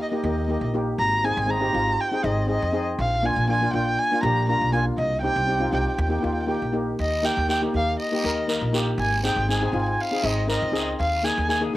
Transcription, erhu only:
0.02 0.08 D#5 medium
0.10 0.15 D#5 medium
0.17 0.22 D#5 medium
0.24 0.30 D#5 soft
0.31 0.37 D#5 medium
0.38 0.44 D#5 soft
0.45 0.51 D#5 medium
0.53 0.59 D#5 soft
0.61 0.67 D#5 medium
0.99 1.26 A#5 loud
1.24 1.51 G#5 loud
1.50 2.02 A#5 loud
2.00 2.26 G5 loud
2.25 2.49 D#5 medium
2.50 2.85 D#5 medium
3.00 3.27 F5 loud
3.25 3.49 G#5 loud
3.50 3.73 G#5 loud
3.73 4.00 G5 loud
3.99 4.23 G#5 loud
4.23 4.47 A#5 loud
4.49 4.72 A#5 loud
4.73 4.84 G#5 medium
4.98 5.21 D#5 medium
5.21 5.69 G5 loud
5.73 5.80 G5 medium
5.81 5.87 G5 medium
5.88 5.94 G5 medium
5.95 6.01 G5 medium
6.01 6.10 G5 medium
6.11 6.18 G5 medium
6.19 6.25 G5 medium
6.26 6.33 G5 soft
6.33 6.41 G5 medium
6.41 6.47 G5 medium
6.47 6.55 G5 medium
6.56 6.63 G5 medium
7.00 7.26 D#5 loud
7.25 7.49 G5 loud
7.49 7.61 G5 loud
7.76 7.99 F5 loud
8.00 8.71 D#5 medium
9.00 9.23 G#5 medium
9.26 9.49 G5 medium
9.50 9.57 G#5 medium
9.58 9.65 G#5 medium
9.66 9.72 G#5 medium
9.73 9.80 G#5 medium
9.81 9.87 G#5 medium
9.89 10.02 G#5 medium
10.01 10.27 F5 loud
10.26 10.49 D#5 medium
10.50 10.85 D#5 medium
11.00 11.26 F5 loud
11.25 11.49 G#5 loud
11.50 11.61 G#5 loud

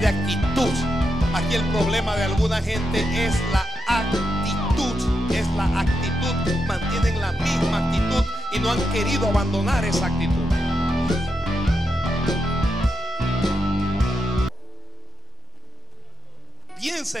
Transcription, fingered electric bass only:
0.00 0.39 G1 medium
0.42 1.18 E1 medium
1.22 1.76 E1 medium
1.79 2.14 E1 medium
2.16 2.36 G1 medium
2.38 2.73 E1 medium
2.75 3.29 E1 medium
3.34 3.53 A1 medium
3.55 muted fingered electric bass stroke soft
3.90 4.10 B1 loud
4.12 4.66 G1 medium
4.71 5.25 B1 loud
5.31 5.84 E1 medium
5.87 6.41 E1 medium
6.46 6.80 E1 medium
6.82 7.01 G1 medium
7.03 7.38 E1 medium
7.41 7.95 E1 medium
7.98 8.18 A1 medium
8.19 muted fingered electric bass stroke soft
8.57 8.76 B1 medium
8.77 9.69 G1 medium
9.72 10.47 E1 loud
10.51 11.05 E1 loud
11.11 11.45 E1 medium
11.46 11.66 G1 medium
11.68 12.03 E1 medium
12.05 12.59 E1 medium
12.63 12.83 A1 medium
12.84 muted fingered electric bass stroke soft
13.21 13.41 B1 medium
13.43 13.97 G1 loud
14.00 14.48 B1 loud

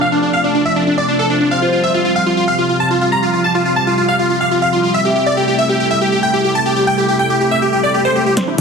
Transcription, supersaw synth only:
0.01 0.08 F5 medium
0.12 0.19 D4 medium
0.23 0.29 D4 medium
0.33 0.40 F5 medium
0.44 0.51 D4 medium
0.55 0.61 D4 medium
0.65 0.72 E5 loud
0.76 0.83 D4 medium
0.87 0.94 D4 medium
0.98 1.04 D5 medium
1.08 1.15 D4 medium
1.19 1.26 A4 medium
1.30 1.37 D4 medium
1.41 1.47 D4 medium
1.51 1.58 F5 loud
1.62 1.69 F4 medium
1.73 1.79 F4 medium
1.83 1.90 E5 medium
1.94 2.01 F4 medium
2.05 2.12 F4 medium
2.16 2.22 F5 medium
2.26 2.33 F4 medium
2.37 2.44 F4 medium
2.48 2.54 F5 medium
2.58 2.65 F4 medium
2.69 2.76 F4 medium
2.80 2.87 A5 medium
2.91 2.97 F4 medium
3.01 3.08 F4 medium
3.12 3.19 A#5 medium
3.23 3.29 F4 medium
3.33 3.40 F4 medium
3.44 3.51 A5 medium
3.55 3.62 F4 medium
3.66 3.72 F4 medium
3.76 3.83 A5 medium
3.87 3.94 F4 medium
3.98 4.04 F4 medium
4.08 4.15 F5 loud
4.19 4.26 F4 medium
4.30 4.37 F4 medium
4.41 4.47 F5 medium
4.51 4.58 F4 medium
4.62 4.69 F5 medium
4.73 4.79 F4 medium
4.83 4.90 F4 medium
4.94 5.01 E5 loud
5.05 5.12 G4 medium
5.16 5.22 G4 medium
5.26 5.33 D5 medium
5.37 5.44 G4 medium
5.48 5.54 G4 medium
5.59 5.65 E5 medium
5.69 5.76 G4 medium
5.80 5.87 G4 medium
5.91 5.97 E5 medium
6.01 6.08 G4 medium
6.12 6.19 G4 medium
6.23 6.29 G5 medium
6.34 6.40 G4 medium
6.44 6.51 G4 medium
6.55 6.62 A5 medium
6.66 6.72 G4 medium
6.76 6.83 G4 medium
6.87 6.94 G5 medium
6.98 7.04 G4 medium
7.08 7.15 G4 medium
7.19 7.26 G5 medium
7.30 7.37 G4 medium
7.41 7.47 G4 medium
7.51 7.58 E5 loud
7.62 7.69 G4 medium
7.73 7.79 G4 medium
7.83 7.90 D5 medium
7.94 8.01 G4 medium
8.05 8.12 C5 medium
8.16 8.22 G4 medium
8.26 8.33 G4 medium
8.37 8.44 C4 medium
8.37 8.44 C5 loud
8.48 8.54 E4 medium

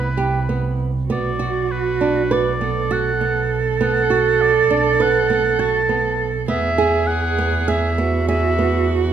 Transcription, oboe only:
0.00 0.78 B4 medium
1.12 1.73 D5 medium
1.71 2.34 B4 medium
2.32 2.94 D5 medium
2.92 3.59 F#5 medium
3.81 4.43 F#5 medium
4.41 5.03 D5 medium
5.02 5.61 F#5 medium
5.60 6.27 A5 loud
6.49 7.09 E5 loud
7.07 7.70 F#5 loud
7.68 8.28 E5 medium
8.28 8.92 E5 loud

